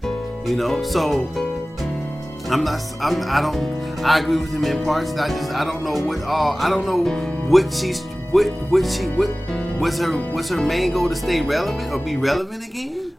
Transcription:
0.01 0.86 A1 loud
0.01 0.88 A3 medium
0.01 0.65 C#4 medium
0.01 1.77 G#4 medium
0.01 0.65 G#4 medium
0.01 0.65 B4 medium
0.01 1.76 C#5 medium
0.01 1.77 B5 medium
0.01 kick medium
0.01 closed hi-hat soft
0.24 closed hi-hat soft
0.46 cross-stick medium
0.46 closed hi-hat soft
0.68 1.31 C#4 medium
0.68 1.31 G#4 medium
0.68 1.31 B4 medium
0.68 kick soft
0.68 closed hi-hat soft
0.89 1.10 E2 medium
0.89 1.76 E3 medium
0.89 kick medium
0.89 closed hi-hat soft
1.11 1.53 E2 loud
1.11 cross-stick medium
1.11 closed hi-hat soft
1.33 1.63 C#4 medium
1.33 1.63 G#4 medium
1.33 1.63 B4 medium
1.33 closed hi-hat soft
1.56 1.76 A1 medium
1.56 kick soft
1.56 closed hi-hat soft
1.78 2.62 D2 loud
1.78 2.64 D3 medium
1.78 2.41 F#3 medium
1.78 2.41 C4 medium
1.78 2.41 E4 medium
1.78 3.53 F#4 medium
1.78 3.52 E5 medium
1.78 3.52 C6 medium
1.78 kick medium
1.78 cross-stick medium
1.78 closed hi-hat soft
2.00 closed hi-hat soft
2.22 closed hi-hat soft
2.44 3.06 F#3 medium
2.44 3.07 C4 medium
2.44 3.07 E4 medium
2.44 kick soft
2.44 cross-stick medium
2.44 closed hi-hat soft
2.66 2.86 A1 medium
2.66 3.51 A2 medium
2.66 kick medium
2.66 closed hi-hat soft
2.87 3.29 A1 medium
2.87 closed hi-hat soft
3.09 3.50 F#3 medium
3.09 3.50 C4 medium
3.09 3.51 E4 medium
3.09 cross-stick medium
3.09 closed hi-hat soft
3.31 3.52 D2 medium
3.31 kick soft
3.31 closed hi-hat soft
3.52 4.37 C#2 loud
3.52 4.38 C#3 medium
3.52 3.93 E3 medium
3.52 3.93 B3 medium
3.52 3.94 D#4 medium
3.52 6.15 D#5 medium
3.52 5.28 B5 medium
3.52 kick medium
3.52 closed hi-hat soft
3.75 closed hi-hat soft
3.97 4.41 E3 medium
3.97 4.41 B3 medium
3.97 4.41 D#4 medium
3.97 cross-stick medium
3.97 closed hi-hat soft
4.19 kick soft
4.19 closed hi-hat soft
4.40 4.61 G#1 medium
4.40 5.26 G#2 medium
4.40 kick medium
4.40 closed hi-hat soft
4.63 5.04 G#1 medium
4.63 5.25 E3 medium
4.63 5.25 B3 medium
4.63 5.26 D#4 medium
4.63 cross-stick medium
4.63 closed hi-hat soft
4.85 closed hi-hat soft
5.06 5.27 C#2 medium
5.06 kick soft
5.06 closed hi-hat soft
5.28 6.13 D#2 loud
5.28 5.94 D#3 medium
5.28 5.91 A3 medium
5.28 5.91 C#4 medium
5.28 6.16 F#4 medium
5.28 5.91 F#4 medium
5.28 6.16 C#6 medium
5.28 kick medium
5.28 cross-stick medium
5.28 closed hi-hat soft
5.51 closed hi-hat soft
5.72 closed hi-hat soft
5.94 6.57 F#3 medium
5.94 6.58 C4 medium
5.94 kick soft
5.94 cross-stick medium
5.94 closed hi-hat soft
6.15 6.37 G#1 loud
6.15 7.02 G#2 medium
6.15 7.03 A4 medium
6.15 7.03 F#5 medium
6.15 7.03 C6 medium
6.15 kick medium
6.15 closed hi-hat soft
6.38 6.80 D#2 loud
6.38 closed hi-hat soft
6.60 7.04 F#3 medium
6.60 7.04 A3 soft
6.60 7.04 C4 medium
6.60 cross-stick medium
6.60 closed hi-hat soft
6.82 7.03 G#1 medium
6.82 kick soft
6.82 closed hi-hat soft
7.04 7.88 C#2 loud
7.04 7.91 C#3 medium
7.04 7.67 E3 medium
7.04 7.67 B3 medium
7.04 7.68 D#4 medium
7.04 8.78 D#5 medium
7.04 12.38 B5 medium
7.71 8.33 E3 medium
7.71 8.33 B3 medium
7.71 8.33 D#4 medium
7.92 8.13 G#1 loud
7.92 8.78 G#2 medium
8.13 8.54 G#1 medium
8.37 8.65 E3 medium
8.37 8.65 B3 medium
8.37 8.65 D#4 medium
8.59 8.79 C#2 medium
8.80 9.64 G#1 loud
8.80 9.67 G#2 medium
8.80 9.43 F#3 medium
8.80 9.44 B3 medium
8.80 9.44 D4 medium
8.80 9.68 G#4 medium
8.80 9.68 F#5 medium
9.48 10.09 F3 medium
9.48 10.10 B3 medium
9.48 10.10 E4 medium
9.68 9.89 G1 medium
9.68 10.54 G2 medium
9.68 12.38 A4 medium
9.68 12.29 E5 medium
9.68 10.55 G5 medium
9.90 10.31 D2 medium
10.12 10.40 F3 medium
10.12 10.40 B3 medium
10.12 10.41 E4 medium
10.34 10.54 G1 medium
10.56 11.40 F#1 loud
10.56 11.42 F#3 medium
10.56 11.19 B3 medium
10.56 11.19 E4 medium
10.56 11.19 A4 medium
10.56 12.30 G#5 medium
11.23 11.62 B3 medium
11.23 11.63 E4 medium
11.23 11.63 A4 medium
11.43 11.63 C#2 medium
11.43 12.30 C#3 medium
11.65 12.06 C#2 medium
11.65 12.28 B3 medium
11.65 12.29 E4 medium
11.65 12.29 A4 medium
12.10 12.30 F#2 medium
12.31 12.38 B1 loud
12.31 12.38 B2 medium
12.31 12.38 A3 medium
12.31 12.38 D4 medium
12.31 12.38 F#4 medium
12.31 12.38 D5 medium

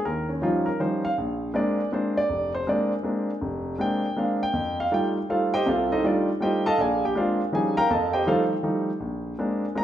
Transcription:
0.05 0.37 D#2 medium
0.05 0.29 A#4 medium
0.29 0.41 C#4 medium
0.42 0.68 F3 medium
0.42 0.68 G3 soft
0.42 0.68 C#4 medium
0.42 0.68 D#4 medium
0.42 0.66 F4 medium
0.66 0.79 A#4 medium
0.80 1.05 F3 soft
0.80 1.05 G3 soft
0.80 1.05 C#4 soft
0.80 1.06 D#4 medium
0.80 1.04 C5 medium
1.05 1.12 F5 medium
1.18 1.50 A#1 medium
1.54 1.80 G#3 medium
1.54 1.80 A#3 medium
1.54 1.80 C4 medium
1.54 1.80 D4 medium
1.54 1.90 D5 medium
1.92 2.18 G#3 medium
1.92 2.18 A#3 soft
1.92 2.18 C4 medium
1.92 2.18 D4 medium
1.92 2.16 C5 medium
2.17 2.52 D5 medium
2.30 2.62 F1 medium
2.55 2.67 C5 medium
2.67 2.92 G#3 medium
2.67 2.93 A#3 medium
2.67 2.93 C4 medium
2.67 2.93 D4 medium
2.67 2.91 D5 medium
3.03 3.29 G#3 medium
3.03 3.30 A#3 soft
3.03 3.30 C4 soft
3.03 3.30 D4 medium
3.42 3.74 F1 medium
3.78 4.04 G#3 medium
3.78 4.04 A#3 soft
3.78 4.05 C4 medium
3.78 4.05 D4 medium
3.78 4.15 G5 medium
4.17 4.42 G#3 medium
4.17 4.42 A#3 soft
4.17 4.42 C4 soft
4.17 4.42 D4 medium
4.17 4.41 F5 medium
4.43 4.76 G5 medium
4.53 4.86 F2 medium
4.80 4.92 F5 medium
4.91 5.17 G3 medium
4.91 5.17 A3 medium
4.91 5.17 D#4 medium
4.91 5.17 F4 medium
4.91 5.07 G5 medium
5.29 5.54 G3 medium
5.29 5.54 A3 soft
5.29 5.54 D#4 soft
5.29 5.54 F4 medium
5.29 5.53 A4 medium
5.29 5.52 C5 medium
5.29 5.53 F5 medium
5.54 5.66 G4 medium
5.54 5.66 C5 medium
5.54 5.66 D#5 medium
5.54 5.66 G5 loud
5.66 5.98 C2 medium
5.66 5.98 C3 medium
5.66 5.91 F4 medium
5.66 5.91 A4 medium
5.66 5.91 C5 medium
5.66 5.90 F5 medium
5.92 6.02 D#4 medium
5.92 6.04 A4 medium
5.92 6.04 C5 medium
5.92 6.04 D#5 medium
6.04 6.29 G3 medium
6.04 6.29 A3 medium
6.04 6.28 D4 medium
6.04 6.29 D#4 soft
6.04 6.29 F4 medium
6.04 6.28 D5 medium
6.40 6.66 G3 medium
6.40 6.66 A3 soft
6.40 6.66 D#4 soft
6.40 6.66 F4 medium
6.40 6.65 G4 medium
6.40 6.65 C5 medium
6.40 6.65 D#5 medium
6.40 6.65 G5 medium
6.66 6.78 A4 medium
6.66 6.78 D#5 medium
6.66 6.78 F5 medium
6.66 6.78 A5 loud
6.78 7.10 A#1 medium
6.78 7.03 G#4 medium
6.78 7.03 D5 medium
6.78 7.03 F5 medium
6.78 7.03 G#5 medium
7.05 7.16 G4 medium
7.05 7.16 G5 medium
7.15 7.41 G#3 medium
7.15 7.40 A#3 medium
7.15 7.41 C4 soft
7.15 7.41 D4 medium
7.15 7.40 F4 medium
7.15 7.40 C5 medium
7.15 7.40 D5 medium
7.15 7.40 F5 medium
7.52 7.78 F3 medium
7.52 7.78 G3 medium
7.52 7.78 C#4 medium
7.52 7.78 D#4 medium
7.52 7.77 G#4 medium
7.52 7.77 G#5 medium
7.77 7.90 A#4 medium
7.77 7.89 F5 medium
7.77 7.90 G5 medium
7.77 7.90 A#5 loud
7.90 8.22 F2 medium
7.90 8.14 A4 medium
7.90 8.12 D#5 medium
7.90 8.13 F5 medium
7.90 8.13 A5 medium
8.13 8.27 G4 medium
8.13 8.27 C5 medium
8.13 8.27 D#5 medium
8.13 8.26 G5 medium
8.26 8.52 F3 medium
8.26 8.52 G3 medium
8.26 8.52 A3 medium
8.26 8.52 D#4 medium
8.26 8.43 F4 medium
8.26 8.43 A4 medium
8.26 8.43 C5 medium
8.26 8.42 F5 medium
8.63 8.89 F3 medium
8.63 8.89 G3 medium
8.63 8.89 A3 soft
8.63 8.89 D#4 medium
9.00 9.33 A#1 medium
9.39 9.64 G#3 medium
9.39 9.64 A#3 medium
9.39 9.64 C4 soft
9.39 9.64 D4 medium
9.75 9.83 G#3 medium
9.75 9.83 A#3 soft
9.75 9.83 C4 soft
9.75 9.83 D4 medium
9.75 9.83 A#5 medium

